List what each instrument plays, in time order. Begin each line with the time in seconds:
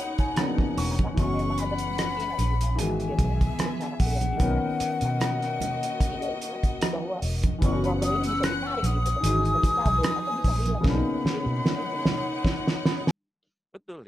Already playing: fingered electric bass B1, grand piano C#3 A#3 B3 D#4 F#5, string section D#4 C#5 F#5, flute B5
0.18 grand piano G#5, kick, closed hi-hat
0.36 grand piano C#3 A#3 B3 D4 A#5, cross-stick, closed hi-hat, high conga
0.46 grand piano D#4
0.58 kick, cross-stick, high conga
0.77 fingered electric bass E1, grand piano C#6, open hi-hat
0.99 kick, closed hi-hat, high conga
1.14 fingered electric bass F#1, grand piano E3 B3, string section C#4 B4 F#5, kick, closed hi-hat, muted conga
1.19 grand piano C#4 F#4, flute C#6
1.39 closed hi-hat
1.58 flute B5, closed hi-hat
1.78 closed hi-hat
1.98 cross-stick, closed hi-hat, high conga
2.20 cross-stick, closed hi-hat
2.38 fingered electric bass A#1, closed hi-hat, muted conga
2.61 closed hi-hat
2.75 fingered electric bass G#1, grand piano E3 G#3, string section B3 G#4 E5, closed hi-hat, muted conga
2.79 grand piano D#3 F#4, flute G#5
3.00 closed hi-hat
3.19 fingered electric bass B1, kick, closed hi-hat
3.41 kick, closed hi-hat
3.59 cross-stick, closed hi-hat, high conga
3.81 cross-stick, closed hi-hat
4.00 fingered electric bass A#1, flute F#5, kick, open hi-hat
4.21 closed hi-hat, high conga
4.37 fingered electric bass B1, grand piano D#3 B3, string section A#3 F#4 D#5, kick, closed hi-hat, muted conga
4.42 grand piano C#4 A#4
4.80 muted fingered electric bass stroke, closed hi-hat
5.01 fingered electric bass B2, closed hi-hat
5.20 cross-stick, closed hi-hat, high conga
5.42 cross-stick, closed hi-hat
5.60 closed hi-hat, muted conga, low conga
5.83 closed hi-hat
6.00 kick, closed hi-hat, muted conga
6.22 closed hi-hat
6.42 closed hi-hat
6.63 kick, closed hi-hat
6.82 cross-stick, closed hi-hat, high conga
7.22 fingered electric bass E1, open hi-hat
7.43 kick, closed hi-hat, high conga
7.58 fingered electric bass F#1, grand piano E3 B3, string section C#4 B4 F#5, kick, closed hi-hat
7.63 grand piano C#4 E4, flute C#6, muted conga
7.72 grand piano F#4
7.84 flute B5, closed hi-hat
8.02 flute D#6, closed hi-hat
8.24 flute E6, closed hi-hat
8.43 flute F#6, cross-stick, closed hi-hat, high conga
8.67 flute E6
8.83 fingered electric bass A#1, flute D#6, closed hi-hat, muted conga
9.06 closed hi-hat
9.20 fingered electric bass G#1, grand piano E3 G#3, string section D#4 B4 G#5, closed hi-hat, muted conga
9.26 grand piano D#4 F#4
9.45 closed hi-hat
9.63 muted fingered electric bass stroke, kick, closed hi-hat
9.86 fingered electric bass B1, kick, closed hi-hat
10.03 cross-stick, closed hi-hat, high conga
10.44 fingered electric bass A#1, kick, open hi-hat
10.66 closed hi-hat, high conga
10.81 fingered electric bass B1, grand piano C#3 A#3, string section D#4 C#5 F#5, kick
10.85 grand piano B3 D4, flute B5, snare, muted conga
10.94 grand piano D#4
11.25 muted fingered electric bass stroke, snare
11.46 fingered electric bass B2
11.66 snare, high conga
12.05 snare, muted conga, low conga
12.45 kick, snare, muted conga
12.67 snare
12.86 grand piano B5, snare
13.07 grand piano G#5, snare